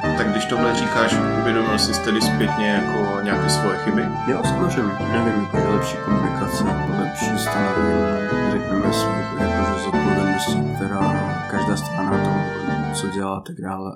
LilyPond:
<<
  \new Staff \with { instrumentName = "Bandoneon" } { \time 4/4 \key d \phrygian \tempo 4 = 109 << { a''16 g''16 fis''8 g''4 e''8. d''16 d''16 fis''16 g''8 | a''16 g''16 a''4 g''8 fis''4 d''16 fis''16 g''8 | a''16 g''16 fis''8 g''4 ees''8. d''16 ees''16 g''16 a''8 | bes''16 a''16 g''8 a''8 e''4~ e''16 ees''16 ees''8 ees''8 |
e''4 g''4 a''4 d''16 fis''16 g''8 | a''16 g''16 fis''16 g''16 bes''8 a''8 g''4 d''16 fis''16 g''8 | } \\ { ees''4 <bes' ees''>4 <g' cis''>2 | <d'' fis''>8 <d'' fis''>4. <a' d''>2 | <c'' e''>4 <c'' e''>4 <a' c''>2 | <d'' fis''>4. <aes' b'>2 r8 |
<a' c''>4 <c'' e''>4 <d'' fis''>2 | d''2 <bes' d''>2 | } >> }
  \new Staff \with { instrumentName = "Upright piano" } { \clef bass \time 4/4 \key d \phrygian <ees, ees g bes g'>8 r8 <bes,, bes, ees g bes g'>8 r8 <a,, a, cis g a e'>8 r8 <e,, e, cis g a e'>8 r8 | <d, d fis a fis'>8 r8 <a,, a, d fis a fis'>8 r8 <d, d fis a fis'>8 r8 <a,, a, d fis a fis'>8 r8 | <c, c e g c' g'>8 r8 <g,, g, e g c' g'>8 r8 <c, c ees a c' a'>8 r8 <c, c ees a c' a'>8 r32 b,,32 c,32 cis,32 | <d, d fis a d' a'>8 r8 <a,, a, fis a d' a'>8 r8 <e, e gis b gis'>8 r8 <b,, b, e gis b gis'>8 r32 fis,,32 g,,32 gis,,32 |
<a,, a, e a c' a'>8 r8 <e,, e, e a c' a'>8 r8 <d, d fis a fis'>8 r8 <a,, a, d fis a fis'>8 r8 | <g,, g, d g bes g'>8 r8 <d, d g bes g'>8 r8 <g,, g, d g bes g'>8 r8 <d, d g bes g'>8 r8 | }
>>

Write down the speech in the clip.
Tak když tohle říkáš, uvědomil jsi tedy zpětně jako nějaké svoje chyby? Jo, samozřejmě. Nevím, jakože lepší komunikace, lepší stanovení, řekneme, svých jakože zodpovědností, která každá strana to, co dělá, tak dále.